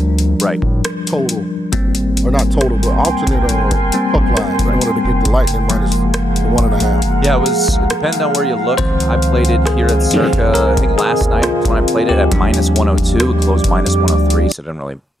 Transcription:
Already playing: sub bass D2, tine electric piano F3 G3 D4 A#4
0.18 closed hi-hat
0.40 closed hi-hat
0.62 sub bass A2, kick
0.84 cross-stick, closed hi-hat
1.07 closed hi-hat
1.29 closed hi-hat
1.72 sub bass G#1, tine electric piano G3 A#3 C4, ambient pad A#4 G5 G#5 C6, kick, closed hi-hat
1.95 closed hi-hat
2.17 closed hi-hat
2.39 closed hi-hat
2.61 cross-stick, closed hi-hat
2.83 closed hi-hat
3.05 sub bass C2, closed hi-hat
3.27 sub bass C2, kick, closed hi-hat
3.49 sub bass G1, closed hi-hat
3.71 kick, closed hi-hat
3.92 tine electric piano G3 A#3 C4, closed hi-hat
4.15 sub bass A#1, kick
4.37 sub bass G1, cross-stick, closed hi-hat
4.59 sub bass G1, kick, closed hi-hat
4.81 closed hi-hat
5.04 sub bass F1
5.25 sub bass F#1, ambient pad G#4 F5 F#5 A#5, kick, closed hi-hat
5.47 closed hi-hat
5.70 tine electric piano F3 G#3 A#3, closed hi-hat
5.92 closed hi-hat
6.14 cross-stick, closed hi-hat
6.36 closed hi-hat
6.58 sub bass A#1, kick, closed hi-hat
6.80 sub bass A#1, closed hi-hat
7.02 sub bass F#1, closed hi-hat
7.24 closed hi-hat
7.46 closed hi-hat
7.68 sub bass C#2, kick
7.90 cross-stick, closed hi-hat
8.12 closed hi-hat
8.35 closed hi-hat
8.77 sub bass C#2, tine electric piano D#3 F3 C4 C5, ambient pad C4 D#5 G#5, kick, closed hi-hat
9.00 closed hi-hat
9.22 closed hi-hat
9.45 closed hi-hat
9.66 tine electric piano G#4, cross-stick, closed hi-hat
9.89 closed hi-hat
10.11 sub bass F2, closed hi-hat
10.33 sub bass F2, kick, closed hi-hat
10.54 sub bass C2, tine electric piano A#4, closed hi-hat
10.77 kick, closed hi-hat
10.98 tine electric piano G#4, closed hi-hat
11.21 sub bass D#2, kick
11.42 sub bass C2, tine electric piano F4, cross-stick, closed hi-hat
11.65 sub bass C2, kick, closed hi-hat
11.88 closed hi-hat
12.09 sub bass D2, tine electric piano G4
12.31 sub bass D#2, tine electric piano F3 G3 D4, ambient pad G4 D5 D6, kick, closed hi-hat
12.54 closed hi-hat
12.76 closed hi-hat
12.98 kick, closed hi-hat
13.20 cross-stick, closed hi-hat
13.42 closed hi-hat
13.64 sub bass F2, kick, closed hi-hat
13.86 sub bass F2, closed hi-hat
14.08 sub bass D2, ambient pad G5, closed hi-hat
14.30 closed hi-hat

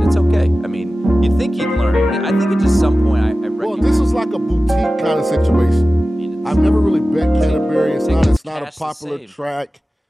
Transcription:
0.02 sub bass D#2, synth keys G3 A#3 C#4
0.07 synth keys F4
1.04 sub bass C#2, synth keys G3 A#3 C#4
1.10 synth keys F4
1.60 clean electric guitar D#4 C5
1.76 sub bass C2
1.94 clean electric guitar C#4 A#4
2.08 clean electric guitar A#3 G4
2.28 clean electric guitar G3 D#4
2.61 sub bass C2, synth keys G3 A#3 C#4
2.66 synth keys F4
2.75 sub bass C#2, synth keys G#3 A#3 D#4
2.80 synth keys F4
3.78 sub bass C2, synth keys G#3 A#3 D#4
3.84 synth keys F4
4.49 sub bass A#1
4.69 synth keys C#5 G5
4.83 synth keys C5 F5
5.02 synth keys A#4 D#5
5.17 synth keys G4 C5
5.36 sub bass D2, synth keys F4 A#4
5.48 sub bass D#2, synth keys G3 A#3 C#4
5.54 synth keys F4
6.51 sub bass C#2, synth keys G3 A#3
6.55 synth keys C#4 D#4
7.21 sub bass C2, synth keys C5 F5
7.40 synth keys A#4 D#5
7.75 synth keys G4 C5
7.89 synth keys F4 A#4
8.09 sub bass C2, synth keys C#4 G4
8.21 sub bass C#2, synth keys G#3 A#3 D#4, kick, closed hi-hat
8.27 synth keys F4

